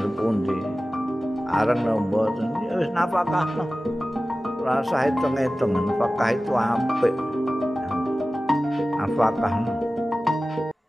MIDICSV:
0, 0, Header, 1, 2, 480
1, 0, Start_track
1, 0, Tempo, 594648
1, 1239, Time_signature, 3, 2, 24, 8
1, 1714, Tempo, 578592
1, 6514, Tempo, 592885
1, 8785, End_track
2, 0, Start_track
2, 0, Title_t, "Felt piano"
2, 0, Program_c, 0, 0
2, 0, Control_c, 0, 64, 127
2, 0, Note_on_c, 0, 48, 57
2, 0, Note_on_c, 0, 63, 40
2, 0, Note_on_c, 0, 79, 48
2, 0, Note_on_c, 0, 86, 62
2, 22, Note_on_c, 0, 67, 45
2, 103, Note_off_c, 0, 63, 0
2, 103, Note_off_c, 0, 86, 0
2, 143, Note_on_c, 0, 86, 40
2, 145, Note_on_c, 0, 63, 39
2, 223, Note_off_c, 0, 67, 0
2, 268, Note_on_c, 0, 60, 47
2, 268, Note_on_c, 0, 67, 49
2, 344, Note_off_c, 0, 86, 0
2, 345, Note_off_c, 0, 63, 0
2, 390, Note_on_c, 0, 63, 39
2, 391, Note_on_c, 0, 86, 50
2, 466, Note_off_c, 0, 67, 0
2, 467, Note_off_c, 0, 60, 0
2, 516, Note_on_c, 0, 75, 49
2, 517, Note_on_c, 0, 60, 44
2, 587, Note_off_c, 0, 63, 0
2, 588, Note_off_c, 0, 86, 0
2, 632, Note_off_c, 0, 79, 0
2, 632, Note_on_c, 0, 79, 43
2, 710, Note_off_c, 0, 75, 0
2, 711, Note_off_c, 0, 60, 0
2, 752, Note_on_c, 0, 86, 49
2, 753, Note_on_c, 0, 60, 43
2, 828, Note_off_c, 0, 79, 0
2, 871, Note_on_c, 0, 63, 39
2, 872, Note_on_c, 0, 67, 41
2, 948, Note_off_c, 0, 60, 0
2, 948, Note_off_c, 0, 86, 0
2, 988, Note_on_c, 0, 60, 38
2, 990, Note_on_c, 0, 75, 42
2, 1067, Note_off_c, 0, 63, 0
2, 1068, Note_off_c, 0, 67, 0
2, 1112, Note_on_c, 0, 79, 40
2, 1186, Note_off_c, 0, 60, 0
2, 1186, Note_off_c, 0, 75, 0
2, 1201, Note_off_c, 0, 48, 0
2, 1235, Note_off_c, 0, 79, 0
2, 1236, Note_on_c, 0, 50, 59
2, 1239, Note_on_c, 0, 82, 71
2, 1256, Control_c, 0, 64, 0
2, 1360, Note_on_c, 0, 77, 44
2, 1398, Control_c, 0, 64, 127
2, 1430, Note_off_c, 0, 82, 0
2, 1484, Note_on_c, 0, 70, 49
2, 1549, Note_off_c, 0, 77, 0
2, 1597, Note_on_c, 0, 82, 39
2, 1670, Note_off_c, 0, 70, 0
2, 1713, Note_on_c, 0, 58, 42
2, 1714, Note_on_c, 0, 70, 48
2, 1788, Note_off_c, 0, 82, 0
2, 1838, Note_on_c, 0, 82, 50
2, 1907, Note_off_c, 0, 58, 0
2, 1908, Note_off_c, 0, 70, 0
2, 1957, Note_on_c, 0, 58, 48
2, 1961, Note_on_c, 0, 77, 47
2, 2029, Note_off_c, 0, 82, 0
2, 2069, Note_on_c, 0, 82, 46
2, 2147, Note_off_c, 0, 58, 0
2, 2149, Note_off_c, 0, 77, 0
2, 2189, Note_on_c, 0, 58, 41
2, 2190, Note_on_c, 0, 77, 51
2, 2262, Note_off_c, 0, 82, 0
2, 2311, Note_on_c, 0, 70, 40
2, 2381, Note_off_c, 0, 58, 0
2, 2382, Note_off_c, 0, 77, 0
2, 2429, Note_on_c, 0, 77, 49
2, 2433, Note_on_c, 0, 58, 45
2, 2502, Note_off_c, 0, 70, 0
2, 2545, Note_on_c, 0, 82, 45
2, 2621, Note_off_c, 0, 77, 0
2, 2623, Note_off_c, 0, 58, 0
2, 2636, Note_off_c, 0, 50, 0
2, 2653, Note_off_c, 0, 82, 0
2, 2665, Note_on_c, 0, 82, 59
2, 2667, Note_on_c, 0, 51, 65
2, 2688, Control_c, 0, 64, 0
2, 2786, Note_on_c, 0, 87, 64
2, 2815, Control_c, 0, 64, 127
2, 2862, Note_off_c, 0, 82, 0
2, 2909, Note_on_c, 0, 70, 52
2, 2984, Note_off_c, 0, 87, 0
2, 3033, Note_on_c, 0, 87, 45
2, 3107, Note_off_c, 0, 70, 0
2, 3148, Note_on_c, 0, 58, 45
2, 3148, Note_on_c, 0, 70, 53
2, 3229, Note_off_c, 0, 87, 0
2, 3278, Note_on_c, 0, 87, 51
2, 3347, Note_off_c, 0, 58, 0
2, 3348, Note_off_c, 0, 70, 0
2, 3399, Note_on_c, 0, 58, 52
2, 3401, Note_on_c, 0, 79, 54
2, 3473, Note_off_c, 0, 87, 0
2, 3518, Note_on_c, 0, 82, 49
2, 3593, Note_off_c, 0, 58, 0
2, 3593, Note_off_c, 0, 79, 0
2, 3641, Note_on_c, 0, 87, 54
2, 3644, Note_on_c, 0, 58, 49
2, 3711, Note_off_c, 0, 82, 0
2, 3758, Note_on_c, 0, 70, 44
2, 3832, Note_off_c, 0, 87, 0
2, 3834, Note_off_c, 0, 58, 0
2, 3878, Note_on_c, 0, 58, 46
2, 3879, Note_on_c, 0, 79, 52
2, 3950, Note_off_c, 0, 70, 0
2, 3997, Note_on_c, 0, 82, 50
2, 4070, Note_off_c, 0, 58, 0
2, 4070, Note_off_c, 0, 79, 0
2, 4084, Note_off_c, 0, 51, 0
2, 4118, Note_off_c, 0, 82, 0
2, 4120, Note_on_c, 0, 80, 64
2, 4121, Note_on_c, 0, 41, 63
2, 4134, Control_c, 0, 64, 0
2, 4242, Note_on_c, 0, 84, 70
2, 4276, Control_c, 0, 64, 127
2, 4310, Note_off_c, 0, 80, 0
2, 4362, Note_on_c, 0, 68, 55
2, 4429, Note_off_c, 0, 84, 0
2, 4487, Note_on_c, 0, 84, 49
2, 4548, Note_off_c, 0, 68, 0
2, 4603, Note_on_c, 0, 68, 53
2, 4604, Note_on_c, 0, 56, 57
2, 4670, Note_off_c, 0, 84, 0
2, 4722, Note_on_c, 0, 84, 60
2, 4788, Note_off_c, 0, 68, 0
2, 4789, Note_off_c, 0, 56, 0
2, 4838, Note_on_c, 0, 56, 58
2, 4840, Note_on_c, 0, 79, 61
2, 4908, Note_off_c, 0, 84, 0
2, 4963, Note_on_c, 0, 80, 54
2, 5027, Note_off_c, 0, 56, 0
2, 5028, Note_off_c, 0, 79, 0
2, 5078, Note_on_c, 0, 56, 59
2, 5079, Note_on_c, 0, 84, 57
2, 5150, Note_off_c, 0, 80, 0
2, 5199, Note_on_c, 0, 68, 51
2, 5267, Note_off_c, 0, 56, 0
2, 5268, Note_off_c, 0, 84, 0
2, 5323, Note_on_c, 0, 56, 52
2, 5324, Note_on_c, 0, 79, 55
2, 5387, Note_off_c, 0, 68, 0
2, 5440, Note_on_c, 0, 80, 56
2, 5510, Note_off_c, 0, 56, 0
2, 5510, Note_off_c, 0, 79, 0
2, 5520, Note_off_c, 0, 41, 0
2, 5555, Note_on_c, 0, 79, 72
2, 5556, Note_off_c, 0, 80, 0
2, 5556, Note_on_c, 0, 48, 73
2, 5565, Control_c, 0, 64, 0
2, 5669, Note_on_c, 0, 63, 53
2, 5671, Note_on_c, 0, 86, 78
2, 5698, Control_c, 0, 64, 127
2, 5746, Note_off_c, 0, 79, 0
2, 5792, Note_on_c, 0, 67, 54
2, 5864, Note_off_c, 0, 63, 0
2, 5865, Note_off_c, 0, 86, 0
2, 5912, Note_on_c, 0, 86, 51
2, 5915, Note_on_c, 0, 63, 47
2, 5985, Note_off_c, 0, 67, 0
2, 6032, Note_on_c, 0, 67, 61
2, 6034, Note_on_c, 0, 60, 56
2, 6105, Note_off_c, 0, 86, 0
2, 6106, Note_off_c, 0, 63, 0
2, 6152, Note_on_c, 0, 63, 59
2, 6153, Note_on_c, 0, 86, 59
2, 6225, Note_off_c, 0, 67, 0
2, 6226, Note_off_c, 0, 60, 0
2, 6267, Note_on_c, 0, 60, 56
2, 6270, Note_on_c, 0, 75, 68
2, 6345, Note_off_c, 0, 63, 0
2, 6346, Note_off_c, 0, 86, 0
2, 6389, Note_on_c, 0, 79, 59
2, 6463, Note_off_c, 0, 60, 0
2, 6465, Note_off_c, 0, 75, 0
2, 6511, Note_on_c, 0, 60, 57
2, 6513, Note_on_c, 0, 86, 63
2, 6583, Note_off_c, 0, 79, 0
2, 6632, Note_on_c, 0, 67, 57
2, 6634, Note_on_c, 0, 63, 55
2, 6702, Note_off_c, 0, 60, 0
2, 6703, Note_off_c, 0, 86, 0
2, 6749, Note_on_c, 0, 75, 62
2, 6752, Note_on_c, 0, 60, 57
2, 6823, Note_off_c, 0, 67, 0
2, 6824, Note_off_c, 0, 63, 0
2, 6862, Note_on_c, 0, 79, 60
2, 6940, Note_off_c, 0, 75, 0
2, 6942, Note_off_c, 0, 60, 0
2, 6959, Note_off_c, 0, 48, 0
2, 6985, Note_off_c, 0, 79, 0
2, 6985, Note_on_c, 0, 82, 92
2, 6986, Note_on_c, 0, 50, 83
2, 7004, Control_c, 0, 64, 0
2, 7103, Note_on_c, 0, 77, 59
2, 7145, Control_c, 0, 64, 127
2, 7177, Note_off_c, 0, 82, 0
2, 7226, Note_on_c, 0, 70, 59
2, 7296, Note_off_c, 0, 77, 0
2, 7339, Note_on_c, 0, 82, 52
2, 7417, Note_off_c, 0, 70, 0
2, 7457, Note_on_c, 0, 58, 56
2, 7460, Note_on_c, 0, 70, 64
2, 7534, Note_off_c, 0, 82, 0
2, 7583, Note_on_c, 0, 82, 62
2, 7654, Note_off_c, 0, 58, 0
2, 7655, Note_off_c, 0, 70, 0
2, 7700, Note_on_c, 0, 77, 64
2, 7701, Note_on_c, 0, 58, 54
2, 7776, Note_off_c, 0, 82, 0
2, 7818, Note_on_c, 0, 82, 53
2, 7895, Note_off_c, 0, 77, 0
2, 7896, Note_off_c, 0, 58, 0
2, 7936, Note_on_c, 0, 77, 58
2, 7937, Note_on_c, 0, 58, 52
2, 8014, Note_off_c, 0, 82, 0
2, 8057, Note_on_c, 0, 70, 57
2, 8134, Note_off_c, 0, 77, 0
2, 8135, Note_off_c, 0, 58, 0
2, 8185, Note_on_c, 0, 58, 51
2, 8185, Note_on_c, 0, 77, 53
2, 8256, Note_off_c, 0, 70, 0
2, 8304, Note_on_c, 0, 82, 57
2, 8381, Note_off_c, 0, 58, 0
2, 8381, Note_off_c, 0, 77, 0
2, 8398, Note_off_c, 0, 50, 0
2, 8411, Note_off_c, 0, 82, 0
2, 8423, Note_on_c, 0, 82, 95
2, 8424, Note_on_c, 0, 51, 68
2, 8447, Control_c, 0, 64, 0
2, 8544, Note_on_c, 0, 79, 51
2, 8589, Control_c, 0, 64, 127
2, 8622, Note_off_c, 0, 82, 0
2, 8671, Note_on_c, 0, 70, 56
2, 8742, Note_off_c, 0, 79, 0
2, 8785, Note_off_c, 0, 51, 0
2, 8785, Note_off_c, 0, 70, 0
2, 8785, End_track
0, 0, End_of_file